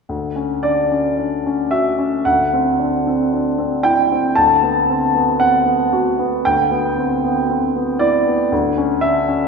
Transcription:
0.09 D2
0.36 C#4
0.63 D4 D5
0.92 C#4
1.18 D4
1.46 C#4
1.71 F#4 E5
1.99 C#4
2.25 D2 F#5
2.53 C4
2.79 D4
3.07 C4
3.33 D4
3.58 C4
3.83 E4 G5
4.12 C4
4.35 D2 A5
4.63 B3
4.89 C4
5.15 B3
5.40 C4 F#5
5.65 B3
5.93 F#4
6.19 B3
6.45 D2 G5
6.71 B3
6.98 C4
7.24 B3
7.50 C4
7.76 B3
7.99 E4 D5
8.27 B3
8.52 D2
8.78 C#4
9.01 D4 E5
9.28 C#4

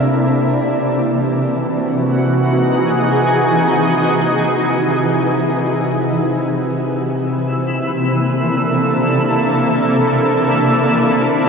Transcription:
Already playing: C3 A#3 D4 E4 A4
0.49 E3
1.06 F#4
1.72 D#4
1.91 G#4
6.77 C3 E3 E6
7.36 A#3
7.81 D4 E4
7.86 A4

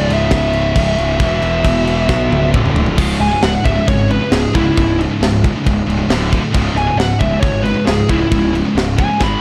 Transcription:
Already playing: C#2 G#2 C#3 D5
0.08 C#1 C#2 G#2 C#3, crash
0.13 E5
0.31 C#1 E5, kick, snare, crash
0.53 crash
0.75 C#1, kick, crash
0.98 C#1, crash
1.18 E1 E2 B2 E3, kick, crash
1.42 E1, crash
1.65 E1, kick, crash
1.84 E2 B2 E3, crash
2.07 B1 B2 F#3 B3, kick, snare
2.30 C#1, high tom
2.52 D1 D2 A2 D3, kick, mid tom
2.66 mid tom
2.74 D1, floor tom
2.86 floor tom
2.98 C#1 C#2 G#2 C#3, kick, crash
3.20 C#1 C#2 G#2 G#5, crash
3.31 C#2 G#2
3.42 C#1 C#2 G#2 F#5, snare, crash
3.64 C#1 C#2 G#2 C#3 E5, kick, crash
3.76 C#2 G#2
3.87 G#1 C#2 G#2 C#5, kick, crash
4.10 C#2 G#2 B4, crash
4.21 C#2 G#2
4.32 C#1 C#2 G#2 G#4, snare, crash
4.53 C#1 C#2 G#2 C#3 E4, kick, crash
4.66 C#2 G#2
4.77 C#1 C#2 G#2 C#3, kick, crash
4.99 C#2 G#2, crash
5.11 C#2 G#2
5.21 C#1 C#2 G#2, snare, crash
5.44 C#2 G#2 C#3, kick, crash
5.56 C#2 G#2
5.66 C#1 C#2 G#2, kick, crash
5.87 C#1 C#2 G#2, crash
5.98 C#2 G#2
6.09 D1 D2 A2 D3, snare, crash
6.30 D2 A2 D3, kick, crash
6.41 D2 A2
6.52 C#1 C#2 G#2 C#3, kick, crash
6.75 C#1 C#2 G#2 G#5, crash
6.87 C#2 G#2
6.97 C#1 C#2 G#2 F#5, snare, crash
7.19 C#1 C#2 G#2 C#3 E5, kick, crash
7.31 C#2 G#2
7.41 G#1 C#2 G#2 C#5, kick, crash
7.62 C#2 G#2 B4, crash
7.76 C#2 G#2
7.86 C#1 C#2 G#2 G#4, snare, crash
8.09 C#1 C#2 G#2 C#3 E4, kick, crash
8.20 C#2 G#2
8.31 C#1 C#2 G#2 C#3, kick, crash
8.53 C#2 G#2, crash
8.64 C#2 G#2
8.75 C#1 C#2 G#2, snare, crash
8.97 C#2 G#2 C#3 G#5, kick, crash
9.08 C#2 G#2
9.20 G#1 G#2 D#3 G#3 B5, kick, snare

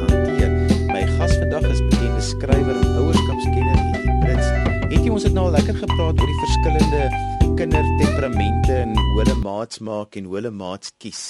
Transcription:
0.08 E1 B3 D4 F#4 G4 D5 F#5, kick, closed hi-hat
0.28 E5
0.38 E1, kick, closed hi-hat
0.68 snare, closed hi-hat, tambourine
0.89 G5
1.00 E1 E5, closed hi-hat
1.21 D5
1.30 kick, closed hi-hat
1.61 B1 B4, closed hi-hat
1.90 G3 D5 F#5, snare, closed hi-hat, tambourine
2.22 G1, closed hi-hat
2.50 E1 B3 D4 F#4 G4 D5 F#5, kick, closed hi-hat
2.82 E1, kick, closed hi-hat
3.13 snare, closed hi-hat, tambourine
3.17 B5
3.32 A5
3.43 E1 G5, closed hi-hat
3.62 A5
3.74 G5, kick, snare
3.93 E5, snare
4.05 B1 G5
4.21 E5, high tom
4.34 G3 D5 F#5, mid tom
4.55 E5
4.65 G1 E5, floor tom
4.82 floor tom
4.95 E1 B3 D4 E4 G4, kick, closed hi-hat
5.26 E1, kick, closed hi-hat
5.56 snare, closed hi-hat, tambourine
5.87 E1 B5, closed hi-hat
6.18 B5, kick, closed hi-hat
6.38 A#5
6.48 B1 A5, closed hi-hat
6.68 G5
6.79 A5, snare, closed hi-hat, tambourine
6.99 G5
7.10 G1 G5, closed hi-hat
7.40 E1 B3 D4 E4 G4, kick, closed hi-hat
7.71 E1 A5, kick, closed hi-hat
8.02 E5, snare, closed hi-hat, tambourine
8.32 E1 G5, closed hi-hat
8.63 kick, closed hi-hat
8.95 B1 B5, closed hi-hat
9.25 snare, closed hi-hat, tambourine

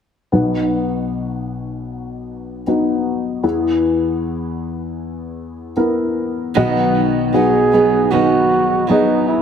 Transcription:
0.32 B1 B2 B3 D#4 F#4
2.67 B3 D#4 F#4
3.43 E2 E3 B3 E4 G#4
5.76 B3 E4 A#4
6.54 B1 B2 D#3 F#3 B3 D#4 F#4 B4
7.33 F#3 B3 D#4 F#4 G#4 B4
7.72 F#3 B3 D#4 G#4 B4
8.11 B2 D#3 F#3 B3 D#4 F#4 G#4 B4
8.87 F#3 B3 D#4 G#4 B4 D#5
9.28 E4

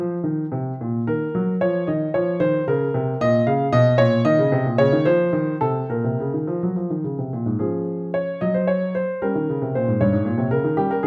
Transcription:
Already playing: F3 C5
0.24 D#3
0.52 C3
0.81 A#2
1.07 D#3 A#4
1.35 F#3
1.61 F3 C#5
1.87 D#3 D#5
2.14 F3 C#5
2.40 D#3 C5
2.67 C#3 A#4
2.94 C3
3.21 A#2 D#5
3.47 C#3 F5
3.72 B2 D#5
3.98 A#2 C#5
4.25 D#3 D#5
4.39 C#3
4.52 C3
4.65 A#2
4.78 C#3 C#5
4.93 D#3
5.05 F3 C5
5.33 D#3
5.61 C3 A4
5.89 A#2 A#4
6.04 C3
6.20 C#3
6.34 D#3
6.47 F3
6.63 F#3
6.76 F3
6.90 D#3
7.04 C#3
7.19 C3
7.33 A#2
7.46 G#2
7.59 F3 C#4 G#4
8.14 C#5
8.41 F#3 D#5
8.54 C5
8.67 C#5
8.95 C5
9.22 G3 C#4 A#4
9.35 D#3
9.49 C#3
9.62 C3
9.75 A#2 C5
9.88 G#2
10.01 G2 C#5
10.13 G#2
10.25 A#2
10.38 C3
10.51 C#3 A#4
10.64 D#3
10.77 G3 C#4 G4
10.91 A#4
11.03 D#3 G#4

